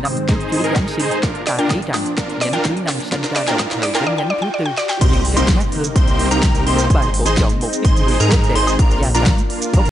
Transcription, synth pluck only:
0, 0, Header, 1, 2, 480
1, 0, Start_track
1, 0, Key_signature, -3, "minor"
1, 0, Tempo, 472441
1, 1252, Time_signature, 4, 2, 24, 8
1, 10051, End_track
2, 0, Start_track
2, 0, Title_t, "Synth pluck"
2, 0, Program_c, 0, 84
2, 1491, Note_on_c, 0, 74, 82
2, 1587, Note_off_c, 0, 74, 0
2, 1611, Note_on_c, 0, 79, 84
2, 1741, Note_off_c, 0, 79, 0
2, 2451, Note_on_c, 0, 74, 89
2, 2547, Note_off_c, 0, 74, 0
2, 2570, Note_on_c, 0, 79, 87
2, 2701, Note_off_c, 0, 79, 0
2, 3412, Note_on_c, 0, 74, 85
2, 3508, Note_off_c, 0, 74, 0
2, 3531, Note_on_c, 0, 79, 91
2, 3632, Note_off_c, 0, 79, 0
2, 3891, Note_on_c, 0, 74, 94
2, 3987, Note_off_c, 0, 74, 0
2, 4011, Note_on_c, 0, 79, 94
2, 4112, Note_off_c, 0, 79, 0
2, 4131, Note_on_c, 0, 74, 99
2, 4227, Note_off_c, 0, 74, 0
2, 4250, Note_on_c, 0, 79, 95
2, 4352, Note_off_c, 0, 79, 0
2, 4370, Note_on_c, 0, 74, 100
2, 4467, Note_off_c, 0, 74, 0
2, 4490, Note_on_c, 0, 79, 93
2, 4592, Note_off_c, 0, 79, 0
2, 4611, Note_on_c, 0, 74, 93
2, 4707, Note_off_c, 0, 74, 0
2, 4730, Note_on_c, 0, 79, 96
2, 4832, Note_off_c, 0, 79, 0
2, 4850, Note_on_c, 0, 74, 99
2, 4947, Note_off_c, 0, 74, 0
2, 4970, Note_on_c, 0, 79, 98
2, 5072, Note_off_c, 0, 79, 0
2, 10051, End_track
0, 0, End_of_file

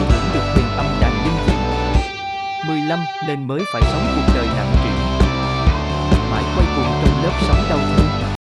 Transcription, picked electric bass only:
0, 0, Header, 1, 2, 480
1, 0, Start_track
1, 0, Key_signature, 1, "major"
1, 0, Tempo, 464756
1, 100, Time_signature, 4, 2, 24, 8
1, 8627, End_track
2, 0, Start_track
2, 0, Title_t, "Picked electric bass"
2, 0, Program_c, 0, 34
2, 107, Note_on_c, 0, 31, 102
2, 331, Note_off_c, 0, 31, 0
2, 341, Note_on_c, 0, 31, 86
2, 567, Note_off_c, 0, 31, 0
2, 577, Note_on_c, 0, 31, 105
2, 805, Note_off_c, 0, 31, 0
2, 824, Note_on_c, 0, 31, 104
2, 1049, Note_off_c, 0, 31, 0
2, 1053, Note_on_c, 0, 31, 105
2, 1280, Note_off_c, 0, 31, 0
2, 1286, Note_on_c, 0, 31, 98
2, 1519, Note_off_c, 0, 31, 0
2, 1535, Note_on_c, 0, 35, 101
2, 1991, Note_off_c, 0, 35, 0
2, 3940, Note_on_c, 0, 36, 106
2, 4166, Note_off_c, 0, 36, 0
2, 4188, Note_on_c, 0, 36, 87
2, 4410, Note_off_c, 0, 36, 0
2, 4420, Note_on_c, 0, 36, 98
2, 4646, Note_off_c, 0, 36, 0
2, 4664, Note_on_c, 0, 36, 93
2, 4888, Note_off_c, 0, 36, 0
2, 4895, Note_on_c, 0, 36, 99
2, 5123, Note_off_c, 0, 36, 0
2, 5132, Note_on_c, 0, 36, 90
2, 5362, Note_off_c, 0, 36, 0
2, 5375, Note_on_c, 0, 36, 102
2, 5830, Note_off_c, 0, 36, 0
2, 5852, Note_on_c, 0, 38, 96
2, 6081, Note_off_c, 0, 38, 0
2, 6090, Note_on_c, 0, 38, 93
2, 6321, Note_off_c, 0, 38, 0
2, 6330, Note_on_c, 0, 33, 94
2, 6561, Note_off_c, 0, 33, 0
2, 6581, Note_on_c, 0, 38, 100
2, 6806, Note_off_c, 0, 38, 0
2, 6815, Note_on_c, 0, 38, 105
2, 7043, Note_off_c, 0, 38, 0
2, 7065, Note_on_c, 0, 38, 97
2, 7287, Note_off_c, 0, 38, 0
2, 7293, Note_on_c, 0, 38, 104
2, 7522, Note_off_c, 0, 38, 0
2, 7549, Note_on_c, 0, 36, 85
2, 7766, Note_off_c, 0, 36, 0
2, 7772, Note_on_c, 0, 31, 101
2, 8002, Note_off_c, 0, 31, 0
2, 8009, Note_on_c, 0, 31, 89
2, 8240, Note_off_c, 0, 31, 0
2, 8246, Note_on_c, 0, 31, 102
2, 8474, Note_off_c, 0, 31, 0
2, 8480, Note_on_c, 0, 31, 100
2, 8627, Note_off_c, 0, 31, 0
2, 8627, End_track
0, 0, End_of_file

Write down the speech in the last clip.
thưởng được huyền âm đàn linh diệu. 15. Nên mới phải sống cuộc đời nặng trĩu. Mãi quay cuồng trong lớp sóng đau thương.